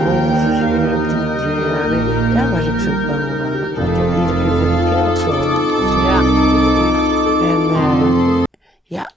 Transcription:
Already playing: double bass section D#2, cello section D#2, grand piano D#2, viola section G3 D#4, french horn section G3, oboe A#4, violin section A#4 G5, clarinet G5, flute section G6
0.11 viola section A#3, grand piano A#4
0.36 viola section D#4, grand piano C5
0.60 french horn section F3, viola section G4, grand piano A#4, violin section F5, clarinet F5
0.84 french horn section D#3, viola section D#4, grand piano G4, violin section D#5, clarinet D#5
1.08 viola section A#3, grand piano D#4
1.33 viola section G3, grand piano A#4
1.58 viola section A#3, grand piano G4
1.81 double bass section A#1, grand piano A#2, cello section A#2, viola section D#4
2.06 viola section G4, grand piano A#4
2.31 viola section D#4, grand piano C5
2.55 viola section A#3, grand piano A#4
2.79 viola section G3, grand piano G4
3.03 viola section A#3, grand piano D#4
3.29 viola section D#4, grand piano A#4
3.53 viola section G4, grand piano G4
3.76 double bass section F1, grand piano F2, cello section F2, french horn section F3, viola section A3 D#4, oboe A4, violin section A4 F5, clarinet F5, flute section D#6
4.01 viola section C4, grand piano A4
4.26 viola section D#4, grand piano A#4
4.51 viola section F4, grand piano A4
4.77 viola section D#4, grand piano F4
5.02 viola section C4, grand piano D#4
5.27 viola section A3, french horn section D#4, grand piano A4, violin section D6, clarinet D6
5.52 viola section C4, grand piano F4
5.77 double bass section C2, cello section C2, grand piano C3, viola section D#4
6.02 viola section F4, grand piano A4
6.26 viola section D#4, grand piano A#4
6.52 viola section C4, grand piano A4
6.76 viola section A3, grand piano F4
7.01 viola section C4, grand piano D#4
7.26 viola section D#4, grand piano A4
7.52 viola section F4, grand piano F4
7.75 double bass section F1, cello section F2, grand piano F2, french horn section C4, viola section D#4, violin section A4 C6, oboe A4, clarinet C6, flute section D#6
8.01 viola section C4, grand piano A4
8.26 viola section A3, grand piano A#4

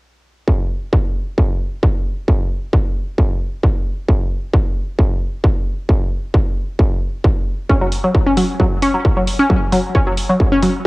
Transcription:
0.48 kick
0.93 kick
1.38 kick
1.83 kick
2.28 kick
2.73 kick
3.18 kick
3.63 kick
4.08 kick
4.54 kick
4.99 kick
5.44 kick
5.89 kick
6.34 kick
6.79 kick
7.24 kick
7.69 synth arpeggio sound C#4, kick
7.81 synth arpeggio sound F#3
7.92 open hi-hat
8.04 synth arpeggio sound F#3
8.14 kick
8.26 synth arpeggio sound C#4
8.37 synth arpeggio sound F#3, open hi-hat
8.60 synth arpeggio sound F#3, kick
8.82 synth arpeggio sound C#4, open hi-hat
8.94 synth arpeggio sound F#3
9.05 kick
9.17 synth arpeggio sound F#3
9.27 open hi-hat
9.39 synth arpeggio sound C#4
9.50 synth arpeggio sound F#3, kick
9.72 synth arpeggio sound F#3, open hi-hat
9.95 synth arpeggio sound C#4, kick
10.07 synth arpeggio sound F#3
10.17 open hi-hat
10.29 synth arpeggio sound F#3
10.40 kick
10.52 synth arpeggio sound C#4
10.63 synth arpeggio sound F#3, open hi-hat

